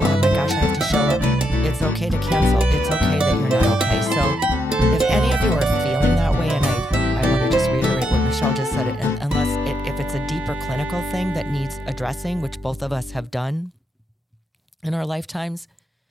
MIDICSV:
0, 0, Header, 1, 6, 480
1, 0, Start_track
1, 0, Key_signature, 1, "major"
1, 0, Tempo, 300150
1, 1457, Time_signature, 4, 2, 24, 8
1, 23452, End_track
2, 0, Start_track
2, 0, Title_t, "Erhu"
2, 0, Program_c, 0, 110
2, 41, Note_on_c, 0, 76, 70
2, 297, Note_off_c, 0, 76, 0
2, 336, Note_on_c, 0, 76, 63
2, 768, Note_off_c, 0, 76, 0
2, 778, Note_on_c, 0, 81, 85
2, 1228, Note_off_c, 0, 81, 0
2, 1270, Note_on_c, 0, 79, 72
2, 1439, Note_off_c, 0, 79, 0
2, 1449, Note_on_c, 0, 78, 84
2, 1715, Note_off_c, 0, 78, 0
2, 1725, Note_on_c, 0, 76, 76
2, 1816, Note_off_c, 0, 76, 0
2, 1916, Note_on_c, 0, 74, 68
2, 2193, Note_off_c, 0, 74, 0
2, 2205, Note_on_c, 0, 74, 60
2, 3111, Note_off_c, 0, 74, 0
2, 3627, Note_on_c, 0, 71, 72
2, 4091, Note_off_c, 0, 71, 0
2, 4126, Note_on_c, 0, 74, 66
2, 4581, Note_off_c, 0, 74, 0
2, 4602, Note_on_c, 0, 79, 72
2, 5059, Note_off_c, 0, 79, 0
2, 5102, Note_on_c, 0, 78, 65
2, 5282, Note_off_c, 0, 78, 0
2, 5589, Note_on_c, 0, 76, 77
2, 5768, Note_on_c, 0, 79, 79
2, 5792, Note_off_c, 0, 76, 0
2, 6044, Note_off_c, 0, 79, 0
2, 6054, Note_on_c, 0, 79, 84
2, 6504, Note_off_c, 0, 79, 0
2, 6536, Note_on_c, 0, 84, 93
2, 6985, Note_off_c, 0, 84, 0
2, 7026, Note_on_c, 0, 83, 71
2, 7203, Note_off_c, 0, 83, 0
2, 7508, Note_on_c, 0, 72, 71
2, 7951, Note_off_c, 0, 72, 0
2, 8001, Note_on_c, 0, 78, 80
2, 8438, Note_off_c, 0, 78, 0
2, 8463, Note_on_c, 0, 79, 85
2, 8784, Note_off_c, 0, 79, 0
2, 8815, Note_on_c, 0, 76, 48
2, 8936, Note_off_c, 0, 76, 0
2, 8949, Note_on_c, 0, 78, 71
2, 10320, Note_off_c, 0, 78, 0
2, 10359, Note_on_c, 0, 64, 57
2, 10558, Note_on_c, 0, 66, 66
2, 10582, Note_off_c, 0, 64, 0
2, 11037, Note_off_c, 0, 66, 0
2, 11046, Note_on_c, 0, 67, 71
2, 11495, Note_off_c, 0, 67, 0
2, 11530, Note_on_c, 0, 67, 77
2, 11977, Note_off_c, 0, 67, 0
2, 12016, Note_on_c, 0, 64, 70
2, 12460, Note_off_c, 0, 64, 0
2, 12513, Note_on_c, 0, 67, 68
2, 12770, Note_off_c, 0, 67, 0
2, 12779, Note_on_c, 0, 69, 81
2, 14635, Note_off_c, 0, 69, 0
2, 14890, Note_on_c, 0, 62, 65
2, 19947, Note_off_c, 0, 62, 0
2, 23452, End_track
3, 0, Start_track
3, 0, Title_t, "Steel-string acoustic guitar"
3, 0, Program_c, 1, 25
3, 80, Note_on_c, 1, 71, 78
3, 344, Note_off_c, 1, 71, 0
3, 364, Note_on_c, 1, 72, 89
3, 801, Note_off_c, 1, 72, 0
3, 807, Note_on_c, 1, 78, 84
3, 1243, Note_off_c, 1, 78, 0
3, 1291, Note_on_c, 1, 76, 91
3, 1458, Note_off_c, 1, 76, 0
3, 1496, Note_on_c, 1, 74, 83
3, 1763, Note_on_c, 1, 72, 73
3, 1772, Note_off_c, 1, 74, 0
3, 1843, Note_off_c, 1, 72, 0
3, 1975, Note_on_c, 1, 71, 78
3, 2246, Note_off_c, 1, 71, 0
3, 2252, Note_on_c, 1, 69, 76
3, 3135, Note_off_c, 1, 69, 0
3, 3705, Note_on_c, 1, 67, 71
3, 4168, Note_on_c, 1, 71, 91
3, 4179, Note_off_c, 1, 67, 0
3, 4603, Note_off_c, 1, 71, 0
3, 4659, Note_on_c, 1, 76, 78
3, 5089, Note_off_c, 1, 76, 0
3, 5124, Note_on_c, 1, 74, 81
3, 5294, Note_off_c, 1, 74, 0
3, 5610, Note_on_c, 1, 72, 72
3, 5805, Note_off_c, 1, 72, 0
3, 5805, Note_on_c, 1, 74, 90
3, 6086, Note_off_c, 1, 74, 0
3, 6089, Note_on_c, 1, 76, 100
3, 6570, Note_off_c, 1, 76, 0
3, 6581, Note_on_c, 1, 81, 95
3, 7010, Note_off_c, 1, 81, 0
3, 7071, Note_on_c, 1, 79, 92
3, 7228, Note_off_c, 1, 79, 0
3, 7541, Note_on_c, 1, 69, 86
3, 8000, Note_on_c, 1, 72, 94
3, 8015, Note_off_c, 1, 69, 0
3, 8438, Note_off_c, 1, 72, 0
3, 8498, Note_on_c, 1, 76, 72
3, 8823, Note_on_c, 1, 72, 50
3, 8835, Note_off_c, 1, 76, 0
3, 8949, Note_off_c, 1, 72, 0
3, 8976, Note_on_c, 1, 74, 82
3, 10394, Note_on_c, 1, 72, 68
3, 10526, Note_off_c, 1, 74, 0
3, 10605, Note_off_c, 1, 72, 0
3, 10605, Note_on_c, 1, 74, 81
3, 11068, Note_off_c, 1, 74, 0
3, 11089, Note_on_c, 1, 76, 81
3, 11518, Note_off_c, 1, 76, 0
3, 11567, Note_on_c, 1, 74, 84
3, 11997, Note_off_c, 1, 74, 0
3, 12039, Note_on_c, 1, 72, 75
3, 12473, Note_off_c, 1, 72, 0
3, 12538, Note_on_c, 1, 76, 86
3, 12810, Note_off_c, 1, 76, 0
3, 12818, Note_on_c, 1, 78, 90
3, 14654, Note_off_c, 1, 78, 0
3, 14892, Note_on_c, 1, 83, 63
3, 21068, Note_off_c, 1, 83, 0
3, 23452, End_track
4, 0, Start_track
4, 0, Title_t, "Steel-string acoustic guitar"
4, 0, Program_c, 2, 25
4, 28, Note_on_c, 2, 52, 77
4, 30, Note_on_c, 2, 55, 81
4, 40, Note_on_c, 2, 64, 89
4, 42, Note_on_c, 2, 60, 77
4, 42, Note_on_c, 2, 69, 80
4, 195, Note_off_c, 2, 52, 0
4, 196, Note_off_c, 2, 55, 0
4, 201, Note_off_c, 2, 64, 0
4, 202, Note_off_c, 2, 60, 0
4, 202, Note_off_c, 2, 69, 0
4, 492, Note_on_c, 2, 52, 65
4, 500, Note_on_c, 2, 60, 62
4, 502, Note_on_c, 2, 55, 67
4, 515, Note_on_c, 2, 64, 66
4, 515, Note_on_c, 2, 69, 69
4, 808, Note_off_c, 2, 52, 0
4, 812, Note_off_c, 2, 60, 0
4, 813, Note_off_c, 2, 55, 0
4, 819, Note_off_c, 2, 64, 0
4, 820, Note_off_c, 2, 69, 0
4, 985, Note_on_c, 2, 52, 78
4, 994, Note_on_c, 2, 55, 90
4, 998, Note_on_c, 2, 60, 86
4, 998, Note_on_c, 2, 69, 91
4, 1000, Note_on_c, 2, 64, 87
4, 1154, Note_off_c, 2, 52, 0
4, 1158, Note_off_c, 2, 55, 0
4, 1160, Note_off_c, 2, 60, 0
4, 1160, Note_off_c, 2, 69, 0
4, 1161, Note_off_c, 2, 64, 0
4, 1469, Note_on_c, 2, 50, 59
4, 1480, Note_on_c, 2, 57, 68
4, 1484, Note_on_c, 2, 54, 66
4, 1494, Note_on_c, 2, 64, 66
4, 1495, Note_on_c, 2, 66, 70
4, 1776, Note_off_c, 2, 50, 0
4, 1782, Note_off_c, 2, 57, 0
4, 1784, Note_off_c, 2, 54, 0
4, 1789, Note_off_c, 2, 64, 0
4, 1790, Note_off_c, 2, 66, 0
4, 1950, Note_on_c, 2, 50, 89
4, 1950, Note_on_c, 2, 54, 85
4, 1959, Note_on_c, 2, 57, 87
4, 1964, Note_on_c, 2, 66, 92
4, 1969, Note_on_c, 2, 64, 84
4, 2116, Note_off_c, 2, 50, 0
4, 2116, Note_off_c, 2, 54, 0
4, 2121, Note_off_c, 2, 57, 0
4, 2123, Note_off_c, 2, 66, 0
4, 2126, Note_off_c, 2, 64, 0
4, 2423, Note_on_c, 2, 50, 69
4, 2430, Note_on_c, 2, 54, 66
4, 2445, Note_on_c, 2, 64, 72
4, 2449, Note_on_c, 2, 66, 66
4, 2451, Note_on_c, 2, 57, 64
4, 2734, Note_off_c, 2, 50, 0
4, 2737, Note_off_c, 2, 54, 0
4, 2744, Note_off_c, 2, 64, 0
4, 2746, Note_off_c, 2, 66, 0
4, 2748, Note_off_c, 2, 57, 0
4, 2900, Note_on_c, 2, 50, 86
4, 2904, Note_on_c, 2, 54, 90
4, 2915, Note_on_c, 2, 57, 83
4, 2920, Note_on_c, 2, 66, 91
4, 2921, Note_on_c, 2, 64, 80
4, 3071, Note_off_c, 2, 50, 0
4, 3073, Note_off_c, 2, 54, 0
4, 3079, Note_off_c, 2, 57, 0
4, 3081, Note_off_c, 2, 66, 0
4, 3082, Note_off_c, 2, 64, 0
4, 3396, Note_on_c, 2, 50, 56
4, 3406, Note_on_c, 2, 54, 66
4, 3406, Note_on_c, 2, 59, 60
4, 3417, Note_on_c, 2, 62, 59
4, 3420, Note_on_c, 2, 67, 63
4, 3700, Note_off_c, 2, 50, 0
4, 3705, Note_off_c, 2, 54, 0
4, 3705, Note_off_c, 2, 59, 0
4, 3710, Note_off_c, 2, 62, 0
4, 3712, Note_off_c, 2, 67, 0
4, 3868, Note_on_c, 2, 50, 85
4, 3868, Note_on_c, 2, 54, 85
4, 3877, Note_on_c, 2, 62, 91
4, 3883, Note_on_c, 2, 59, 86
4, 3886, Note_on_c, 2, 67, 86
4, 4035, Note_off_c, 2, 50, 0
4, 4035, Note_off_c, 2, 54, 0
4, 4039, Note_off_c, 2, 62, 0
4, 4042, Note_off_c, 2, 59, 0
4, 4044, Note_off_c, 2, 67, 0
4, 4321, Note_on_c, 2, 50, 62
4, 4328, Note_on_c, 2, 54, 66
4, 4335, Note_on_c, 2, 59, 71
4, 4345, Note_on_c, 2, 67, 78
4, 4354, Note_on_c, 2, 62, 68
4, 4642, Note_off_c, 2, 50, 0
4, 4646, Note_off_c, 2, 54, 0
4, 4649, Note_off_c, 2, 59, 0
4, 4654, Note_off_c, 2, 67, 0
4, 4659, Note_off_c, 2, 62, 0
4, 4813, Note_on_c, 2, 50, 72
4, 4819, Note_on_c, 2, 54, 89
4, 4828, Note_on_c, 2, 59, 81
4, 4842, Note_on_c, 2, 62, 83
4, 4844, Note_on_c, 2, 67, 89
4, 4987, Note_off_c, 2, 50, 0
4, 4990, Note_off_c, 2, 54, 0
4, 4995, Note_off_c, 2, 59, 0
4, 5002, Note_off_c, 2, 62, 0
4, 5003, Note_off_c, 2, 67, 0
4, 5289, Note_on_c, 2, 52, 66
4, 5296, Note_on_c, 2, 55, 61
4, 5301, Note_on_c, 2, 60, 74
4, 5303, Note_on_c, 2, 64, 67
4, 5307, Note_on_c, 2, 69, 72
4, 5606, Note_off_c, 2, 52, 0
4, 5609, Note_off_c, 2, 55, 0
4, 5612, Note_off_c, 2, 60, 0
4, 5613, Note_off_c, 2, 64, 0
4, 5615, Note_off_c, 2, 69, 0
4, 5750, Note_on_c, 2, 52, 80
4, 5758, Note_on_c, 2, 60, 86
4, 5761, Note_on_c, 2, 55, 85
4, 5773, Note_on_c, 2, 69, 83
4, 5777, Note_on_c, 2, 64, 87
4, 5935, Note_off_c, 2, 52, 0
4, 5940, Note_off_c, 2, 60, 0
4, 5941, Note_off_c, 2, 55, 0
4, 5947, Note_off_c, 2, 69, 0
4, 5949, Note_off_c, 2, 64, 0
4, 6239, Note_on_c, 2, 52, 64
4, 6254, Note_on_c, 2, 60, 67
4, 6258, Note_on_c, 2, 55, 70
4, 6260, Note_on_c, 2, 64, 75
4, 6269, Note_on_c, 2, 69, 69
4, 6560, Note_off_c, 2, 52, 0
4, 6568, Note_off_c, 2, 60, 0
4, 6570, Note_off_c, 2, 55, 0
4, 6571, Note_off_c, 2, 64, 0
4, 6575, Note_off_c, 2, 69, 0
4, 6748, Note_on_c, 2, 55, 80
4, 6749, Note_on_c, 2, 52, 84
4, 6763, Note_on_c, 2, 60, 89
4, 6765, Note_on_c, 2, 64, 94
4, 6771, Note_on_c, 2, 69, 95
4, 6914, Note_off_c, 2, 52, 0
4, 6914, Note_off_c, 2, 55, 0
4, 6921, Note_off_c, 2, 60, 0
4, 6922, Note_off_c, 2, 64, 0
4, 6926, Note_off_c, 2, 69, 0
4, 7205, Note_on_c, 2, 50, 65
4, 7219, Note_on_c, 2, 57, 65
4, 7219, Note_on_c, 2, 60, 67
4, 7225, Note_on_c, 2, 69, 79
4, 7226, Note_on_c, 2, 66, 75
4, 7523, Note_off_c, 2, 50, 0
4, 7530, Note_off_c, 2, 57, 0
4, 7530, Note_off_c, 2, 60, 0
4, 7533, Note_off_c, 2, 69, 0
4, 7534, Note_off_c, 2, 66, 0
4, 7692, Note_on_c, 2, 50, 83
4, 7701, Note_on_c, 2, 60, 90
4, 7703, Note_on_c, 2, 57, 85
4, 7706, Note_on_c, 2, 66, 86
4, 7713, Note_on_c, 2, 69, 106
4, 7866, Note_off_c, 2, 50, 0
4, 7870, Note_off_c, 2, 60, 0
4, 7871, Note_off_c, 2, 57, 0
4, 7873, Note_off_c, 2, 66, 0
4, 7876, Note_off_c, 2, 69, 0
4, 8164, Note_on_c, 2, 57, 64
4, 8171, Note_on_c, 2, 50, 74
4, 8174, Note_on_c, 2, 66, 78
4, 8176, Note_on_c, 2, 60, 62
4, 8183, Note_on_c, 2, 69, 66
4, 8482, Note_off_c, 2, 57, 0
4, 8486, Note_off_c, 2, 50, 0
4, 8487, Note_off_c, 2, 66, 0
4, 8488, Note_off_c, 2, 60, 0
4, 8492, Note_off_c, 2, 69, 0
4, 8648, Note_on_c, 2, 50, 82
4, 8662, Note_on_c, 2, 57, 90
4, 8665, Note_on_c, 2, 60, 96
4, 8669, Note_on_c, 2, 66, 86
4, 8673, Note_on_c, 2, 69, 92
4, 8823, Note_off_c, 2, 50, 0
4, 8830, Note_off_c, 2, 57, 0
4, 8832, Note_off_c, 2, 60, 0
4, 8834, Note_off_c, 2, 66, 0
4, 8836, Note_off_c, 2, 69, 0
4, 9143, Note_on_c, 2, 50, 61
4, 9147, Note_on_c, 2, 59, 67
4, 9153, Note_on_c, 2, 54, 69
4, 9156, Note_on_c, 2, 62, 71
4, 9172, Note_on_c, 2, 67, 73
4, 9451, Note_off_c, 2, 50, 0
4, 9453, Note_off_c, 2, 59, 0
4, 9456, Note_off_c, 2, 54, 0
4, 9458, Note_off_c, 2, 62, 0
4, 9466, Note_off_c, 2, 67, 0
4, 9623, Note_on_c, 2, 50, 78
4, 9632, Note_on_c, 2, 54, 84
4, 9639, Note_on_c, 2, 59, 102
4, 9641, Note_on_c, 2, 62, 90
4, 9653, Note_on_c, 2, 67, 90
4, 9790, Note_off_c, 2, 50, 0
4, 9795, Note_off_c, 2, 54, 0
4, 9798, Note_off_c, 2, 59, 0
4, 9799, Note_off_c, 2, 62, 0
4, 9805, Note_off_c, 2, 67, 0
4, 10109, Note_on_c, 2, 50, 62
4, 10117, Note_on_c, 2, 59, 70
4, 10118, Note_on_c, 2, 54, 64
4, 10126, Note_on_c, 2, 62, 68
4, 10135, Note_on_c, 2, 67, 63
4, 10414, Note_off_c, 2, 50, 0
4, 10418, Note_off_c, 2, 54, 0
4, 10418, Note_off_c, 2, 59, 0
4, 10422, Note_off_c, 2, 62, 0
4, 10427, Note_off_c, 2, 67, 0
4, 10576, Note_on_c, 2, 50, 77
4, 10593, Note_on_c, 2, 54, 77
4, 10598, Note_on_c, 2, 62, 96
4, 10602, Note_on_c, 2, 67, 94
4, 10606, Note_on_c, 2, 59, 85
4, 10747, Note_off_c, 2, 50, 0
4, 10755, Note_off_c, 2, 54, 0
4, 10758, Note_off_c, 2, 62, 0
4, 10759, Note_off_c, 2, 67, 0
4, 10762, Note_off_c, 2, 59, 0
4, 11074, Note_on_c, 2, 52, 56
4, 11085, Note_on_c, 2, 55, 57
4, 11091, Note_on_c, 2, 60, 68
4, 11091, Note_on_c, 2, 64, 64
4, 11102, Note_on_c, 2, 69, 70
4, 11376, Note_off_c, 2, 52, 0
4, 11382, Note_off_c, 2, 55, 0
4, 11384, Note_off_c, 2, 60, 0
4, 11384, Note_off_c, 2, 64, 0
4, 11390, Note_off_c, 2, 69, 0
4, 11549, Note_on_c, 2, 52, 81
4, 11556, Note_on_c, 2, 55, 78
4, 11567, Note_on_c, 2, 60, 74
4, 11570, Note_on_c, 2, 69, 82
4, 11574, Note_on_c, 2, 64, 83
4, 11713, Note_off_c, 2, 52, 0
4, 11717, Note_off_c, 2, 55, 0
4, 11722, Note_off_c, 2, 60, 0
4, 11723, Note_off_c, 2, 69, 0
4, 11725, Note_off_c, 2, 64, 0
4, 11836, Note_on_c, 2, 69, 52
4, 11857, Note_on_c, 2, 64, 51
4, 11877, Note_on_c, 2, 60, 50
4, 12013, Note_off_c, 2, 69, 0
4, 12023, Note_off_c, 2, 64, 0
4, 12033, Note_off_c, 2, 60, 0
4, 12044, Note_on_c, 2, 52, 58
4, 12050, Note_on_c, 2, 55, 65
4, 12059, Note_on_c, 2, 69, 57
4, 12061, Note_on_c, 2, 60, 58
4, 12062, Note_on_c, 2, 64, 69
4, 12341, Note_off_c, 2, 52, 0
4, 12344, Note_off_c, 2, 55, 0
4, 12349, Note_off_c, 2, 69, 0
4, 12350, Note_off_c, 2, 60, 0
4, 12350, Note_off_c, 2, 64, 0
4, 12496, Note_on_c, 2, 52, 85
4, 12505, Note_on_c, 2, 60, 77
4, 12506, Note_on_c, 2, 55, 82
4, 12508, Note_on_c, 2, 64, 86
4, 12524, Note_on_c, 2, 69, 94
4, 12666, Note_off_c, 2, 52, 0
4, 12670, Note_off_c, 2, 60, 0
4, 12671, Note_off_c, 2, 55, 0
4, 12672, Note_off_c, 2, 64, 0
4, 12680, Note_off_c, 2, 69, 0
4, 12994, Note_on_c, 2, 50, 67
4, 13008, Note_on_c, 2, 57, 56
4, 13008, Note_on_c, 2, 60, 66
4, 13017, Note_on_c, 2, 66, 64
4, 13020, Note_on_c, 2, 69, 72
4, 13296, Note_off_c, 2, 50, 0
4, 13303, Note_off_c, 2, 57, 0
4, 13303, Note_off_c, 2, 60, 0
4, 13307, Note_off_c, 2, 66, 0
4, 13309, Note_off_c, 2, 69, 0
4, 13471, Note_on_c, 2, 50, 77
4, 13475, Note_on_c, 2, 57, 84
4, 13478, Note_on_c, 2, 60, 77
4, 13484, Note_on_c, 2, 66, 86
4, 13485, Note_on_c, 2, 69, 87
4, 13634, Note_off_c, 2, 50, 0
4, 13635, Note_off_c, 2, 57, 0
4, 13637, Note_off_c, 2, 60, 0
4, 13640, Note_off_c, 2, 66, 0
4, 13641, Note_off_c, 2, 69, 0
4, 13744, Note_on_c, 2, 69, 46
4, 13769, Note_on_c, 2, 66, 45
4, 13774, Note_on_c, 2, 60, 40
4, 13926, Note_off_c, 2, 69, 0
4, 13939, Note_off_c, 2, 66, 0
4, 13941, Note_off_c, 2, 60, 0
4, 13953, Note_on_c, 2, 50, 58
4, 13963, Note_on_c, 2, 57, 59
4, 13966, Note_on_c, 2, 60, 64
4, 13971, Note_on_c, 2, 66, 61
4, 13977, Note_on_c, 2, 69, 71
4, 14255, Note_off_c, 2, 50, 0
4, 14260, Note_off_c, 2, 57, 0
4, 14262, Note_off_c, 2, 60, 0
4, 14264, Note_off_c, 2, 66, 0
4, 14267, Note_off_c, 2, 69, 0
4, 14432, Note_on_c, 2, 50, 83
4, 14441, Note_on_c, 2, 57, 81
4, 14451, Note_on_c, 2, 60, 78
4, 14456, Note_on_c, 2, 66, 85
4, 14459, Note_on_c, 2, 69, 80
4, 14594, Note_off_c, 2, 50, 0
4, 14598, Note_off_c, 2, 57, 0
4, 14604, Note_off_c, 2, 60, 0
4, 14606, Note_off_c, 2, 66, 0
4, 14608, Note_off_c, 2, 69, 0
4, 14897, Note_on_c, 2, 43, 77
4, 14914, Note_on_c, 2, 50, 69
4, 14941, Note_on_c, 2, 59, 70
4, 14949, Note_on_c, 2, 62, 74
4, 14951, Note_on_c, 2, 67, 82
4, 21134, Note_off_c, 2, 43, 0
4, 21143, Note_off_c, 2, 50, 0
4, 21156, Note_off_c, 2, 59, 0
4, 21161, Note_off_c, 2, 62, 0
4, 21161, Note_off_c, 2, 67, 0
4, 23452, End_track
5, 0, Start_track
5, 0, Title_t, "Upright bass"
5, 0, Program_c, 3, 32
5, 11, Note_on_c, 3, 43, 91
5, 480, Note_off_c, 3, 43, 0
5, 493, Note_on_c, 3, 42, 74
5, 961, Note_off_c, 3, 42, 0
5, 972, Note_on_c, 3, 40, 92
5, 1430, Note_off_c, 3, 40, 0
5, 1440, Note_on_c, 3, 38, 83
5, 1914, Note_off_c, 3, 38, 0
5, 1929, Note_on_c, 3, 36, 84
5, 2384, Note_off_c, 3, 36, 0
5, 2394, Note_on_c, 3, 35, 71
5, 2871, Note_off_c, 3, 35, 0
5, 2880, Note_on_c, 3, 33, 82
5, 3345, Note_off_c, 3, 33, 0
5, 3354, Note_on_c, 3, 31, 85
5, 3825, Note_off_c, 3, 31, 0
5, 3835, Note_on_c, 3, 35, 87
5, 4311, Note_off_c, 3, 35, 0
5, 4318, Note_on_c, 3, 38, 73
5, 4793, Note_off_c, 3, 38, 0
5, 4802, Note_on_c, 3, 42, 95
5, 5270, Note_off_c, 3, 42, 0
5, 5280, Note_on_c, 3, 45, 84
5, 5753, Note_off_c, 3, 45, 0
5, 5768, Note_on_c, 3, 43, 96
5, 6237, Note_off_c, 3, 43, 0
5, 6244, Note_on_c, 3, 45, 71
5, 6704, Note_off_c, 3, 45, 0
5, 6714, Note_on_c, 3, 40, 94
5, 7174, Note_off_c, 3, 40, 0
5, 7183, Note_on_c, 3, 38, 78
5, 7654, Note_off_c, 3, 38, 0
5, 7664, Note_on_c, 3, 35, 95
5, 7945, Note_off_c, 3, 35, 0
5, 8144, Note_on_c, 3, 36, 84
5, 8624, Note_off_c, 3, 36, 0
5, 8636, Note_on_c, 3, 33, 94
5, 9105, Note_off_c, 3, 33, 0
5, 9114, Note_on_c, 3, 31, 86
5, 9589, Note_off_c, 3, 31, 0
5, 9603, Note_on_c, 3, 30, 82
5, 10073, Note_off_c, 3, 30, 0
5, 10085, Note_on_c, 3, 35, 72
5, 10551, Note_off_c, 3, 35, 0
5, 10560, Note_on_c, 3, 31, 82
5, 10833, Note_off_c, 3, 31, 0
5, 11044, Note_on_c, 3, 33, 82
5, 11815, Note_off_c, 3, 33, 0
5, 11999, Note_on_c, 3, 28, 68
5, 12772, Note_off_c, 3, 28, 0
5, 12969, Note_on_c, 3, 38, 80
5, 13738, Note_off_c, 3, 38, 0
5, 13937, Note_on_c, 3, 33, 66
5, 14703, Note_off_c, 3, 33, 0
5, 14888, Note_on_c, 3, 31, 74
5, 21066, Note_off_c, 3, 31, 0
5, 23452, End_track
6, 0, Start_track
6, 0, Title_t, "Muted upright bass strokes"
6, 7958, Note_on_c, 9, 29, 42
6, 8118, Note_off_c, 9, 29, 0
6, 10851, Note_on_c, 9, 29, 41
6, 11011, Note_off_c, 9, 29, 0
6, 23452, End_track
0, 0, End_of_file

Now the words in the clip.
Oh my gosh, I have to show up. It's okay to cancel. It's okay that you're not okay. So if any of you are feeling that way, and I, I want to just reiterate what Michelle just said, unless it, if it's a deeper clinical thing that needs addressing, which both of us have done in our lifetimes,